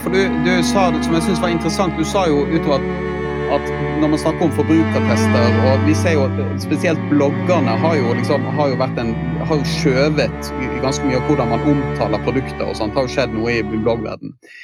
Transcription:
X:1
M:4/4
L:1/8
Q:1/4=51
K:D
V:1 name="Cello"
_A4 =A4 | G4 G4 | F2 F6 |]
V:2 name="Cello"
=F4 ^F4 | E4 C4 | D2 A3 G F2 |]
V:3 name="Cello" clef=bass
B,2 _B, _A, F,2 D,2 | A,3 G, F,3 E, | E,2 D,4- D, z |]
V:4 name="Cello" clef=bass
D,,8 | G,,4 A,,4 | D,,8 |]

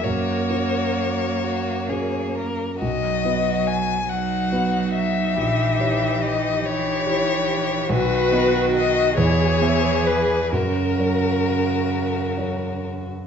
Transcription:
X:1
M:6/8
L:1/16
Q:3/8=46
K:B
V:1 name="Violin"
c8- c2 z2 | d4 g2 f4 e2- | e4 d2 c6 | B4 d2 c4 B2 |
A8- A2 z2 |]
V:2 name="Viola"
A8- A z3 | z6 D6- | D12 | F6 G6 |
A8- A z3 |]
V:3 name="Grand piano"
F,,2 [CFA]6 [CFA]4 | B,,,2 [B,FB]6 [B,FB]4 | A,,,2 [E=Gc]6 [EGc]4 | B,,,2 [B,Fd]4 E,,2 [B,Ge]4 |
F,,2 [F,Fc]6 [F,Fc]4 |]
V:4 name="Violin"
F6 F2 G2 A2 | F6 F6 | =G6 G6 | F6 G6 |
F8- F3 z |]
V:5 name="Cello" clef=bass
A,8- A,3 z | F,6 F,6 | E,6 E,6 | D,6 E,6 |
C,8- C,3 z |]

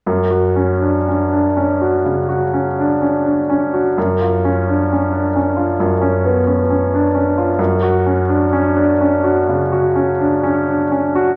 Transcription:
X:1
M:4/4
L:1/16
Q:1/4=63
K:C#phr
V:1 name="Grand piano"
F,, F C D C D C F C, F C D C D C F | F,, ^E C D C D C E F,, C B, C C D C E | F,, F C D C D C F C, F C D C D C F |]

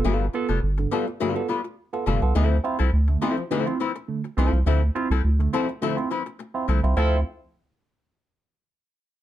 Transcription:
X:1
M:4/4
L:1/16
Q:1/4=104
K:Ddor
V:1 name="Horn section"
z16 | z16 | z16 | [F,EA]2 z12 z2 |]
V:2 name="Tine electric piano"
[G,,D,] z [B,FA] [FA] [FA] [G,,D,] [B,FA] z [G,,D,] [B,FA] [FA] z2 [B,FA] [G,,D,] [B,FA] | [D,A,] z [CEF] [EF] [EF] [D,A,] [CEF] z [D,A,] [CEF] [EF] z [D,A,] z [CEF] [EF] | [D,A,] z [CEF] [EF] [EF] [D,A,] [CEF] z [D,A,] [CEF] [EF] z2 [CEF] [D,A,] [CEF] | [CEF]2 z12 z2 |]
V:3 name="Hollow-body jazz guitar"
[G,B,FA] z2 [G,B,FA] z2 [G,B,FA] z [G,B,FA] z [G,B,FB] z3 [G,B,FA] z | [F,CEA] z2 [F,CEA] z2 [F,CEA] z [F,CEA] z [F,CEB] z3 [F,CEA] z | [F,CEA] z2 [F,CEA] z2 [F,CEA] z [F,CEA] z [F,CEB] z3 [F,CEA] z | [F,CEA] z12 z3 |]
V:4 name="Analog synth bass" clef=bass
G,,,2 z F,,, G,,,2 z8 F,,, C,, | D,,2 z C,, D,,2 z8 C,, C,, | D,,2 z C,, D,,2 z8 C,, C,, | D,,2 z12 z2 |]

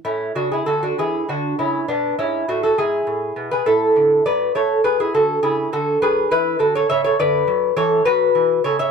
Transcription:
X:1
M:6/8
L:1/16
Q:3/8=68
K:A
V:1 name="Lute"
[CE]2 [DF] [EG] [FA] [DF] [EG]2 [DF]2 [CE]2 | [B,D]2 [CE]2 [DF] [FA] [EG]4- [EG] [GB] | [EA]4 [Bd]2 [Ac]2 [GB] [EG] [FA]2 | [EG]2 [FA]2 [GB]2 [EB]2 [FA] [Ac] [ce] [Ac] |
[Bd]4 [Ac]2 [FB]4 [Ac] [ce] |]
V:2 name="Lute" clef=bass
A,,2 C,2 D,2 E,2 D,2 C,2 | B,,2 G,,2 A,,2 G,,2 A,,2 B,,2 | A,,2 D,2 F,2 A,2 F,2 D,2 | C,2 D,2 F,2 E,2 D,2 C,2 |
D,2 F,2 E,2 F,2 E,2 C,2 |]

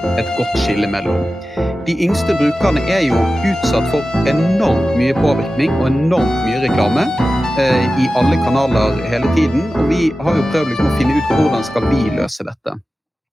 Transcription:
X:1
M:4/4
L:1/16
Q:1/4=117
K:Ephr
V:1 name="Violin"
f12 z4 | e4 e4 g2 f4 e2- | e2 ^c6 B2 c4 z2 | ^f4 f4 b2 a4 ^g2- |
^g2 e6 d2 e4 z2 | d6 a2 g2 d4 ^d2 |]
V:2 name="Upright piano" clef=bass
[F,,F,A,CA]2 z2 [C,,C,F,A,CA]2 z2 [F,,F,A,CA]2 z2 [C,,C,F,A,CA]2 z2 | [E,,E,A,B,A]2 z2 [B,,,B,,E,A,B,A]2 z2 [E,,E,A,B,A]2 z2 [B,,,B,,E,A,B,A]2 z2 | [A,,,A,,E,A,^CG]2 z2 [E,,,E,,E,A,CG]2 z2 [A,,,A,,E,A,CG]2 z2 [E,,,E,,E,A,CG]2 z2 | [B,,,B,,^D,A,B,^F]2 z2 [^F,,,^F,,D,A,B,F]2 z2 [B,,,B,,D,A,B,F]2 z2 [F,,,F,,D,A,B,F]2 z2 |
[E,,E,^G,B,^G]2 z2 [B,,,B,,E,G,B,G]2 z2 [E,,E,G,B,G]2 z2 [B,,,B,,E,G,B,G]2 z2 | [G,,,G,,G,A,DA]2 z2 [D,,D,G,A,DA]2 z2 [G,,,G,,G,A,DA]2 z2 [D,,D,G,A,DA]2 z/2 ^D,,/2 E,,/2 z/2 |]
V:3 name="Double bass" clef=bass
F,,2 z2 C,,2 z2 F,,2 z2 C,,2 z2 | E,,2 z2 B,,,2 z2 E,,2 z2 B,,,2 z2 | A,,,2 z2 E,,,2 z2 A,,,2 z2 E,,,2 z2 | B,,,2 z2 ^F,,,2 z2 B,,,2 z2 F,,,2 z2 |
E,,2 z2 B,,,2 z2 E,,2 z2 B,,,2 z2 | G,,,2 z2 D,,2 z2 G,,,2 z2 D,,2 z2 |]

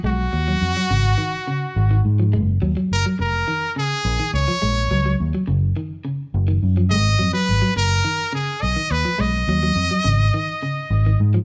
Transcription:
X:1
M:4/4
L:1/16
Q:1/4=105
K:G#dor
V:1 name="Trumpet"
F12- F2 z2 | z4 A2 A4 G4 c2- | c4 z12 | d3 B3 A4 G2 d2 B2 |
d12- d2 z2 |]
V:2 name="Clean electric guitar" clef=bass
G,2 z F,2 F, C,2 D,2 C,2 z D,2 E, | G,2 F, F,2 F, z2 D,2 C,2 z D,2 E, | G,2 F, F,2 F, C,2 D,2 C,2 z D,2 E, | G,2 F, F,2 F, z2 D,2 C,2 z D,2 E, |
G,2 F, F,2 F, C,2 D,2 C,2 z D,2 E, |]
V:3 name="Fingered electric bass" clef=bass
B,,,2 D,,2 E,, z G,,,2 z4 G,,,2 G,,2 | F,,,2 D,, z F,,, z E,,,2 z4 A,,, z C,, z | A,,,2 C,,2 D,, z F,,,2 z4 F,,,2 F,,2 | G,,,2 E,, z G,,, z F,,,2 z4 B,,, z D,, z |
B,,,2 D,,2 E,, z G,,,2 z4 G,,,2 G,,2 |]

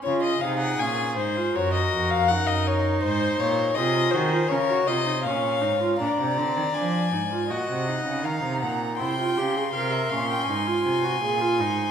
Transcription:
X:1
M:4/4
L:1/16
Q:1/4=80
K:Db
V:1 name="Violin"
d e f g a2 c2 d e2 f g e d2 | c2 d2 e2 c2 d2 e2 f4 | b4 a4 g4 b4 | c'16 |]
V:2 name="Violin"
A8 B8 | c4 A4 B2 c2 d4 | =d8 e4 f2 g2 | =g4 f =e f g a8 |]
V:3 name="Viola"
F2 E2 D2 E F G4 E4- | E4 F2 G F D G F E D2 E F | =D2 C2 D2 E F G2 E6 | =E F =G A B2 D2 _E F2 _G A F E2 |]
V:4 name="Cello" clef=bass
D,2 C,2 B,,2 A,,2 G,,2 F,,2 G,,4 | A,,2 B,,2 C,2 E,2 D,2 C,2 B,,2 A,,2 | B,, C, =D, E, F,2 A,,2 B,, C,2 _D, E, C, B,,2 | C,2 D,2 C,2 B,,2 A,,2 C,2 B,,2 A,,2 |]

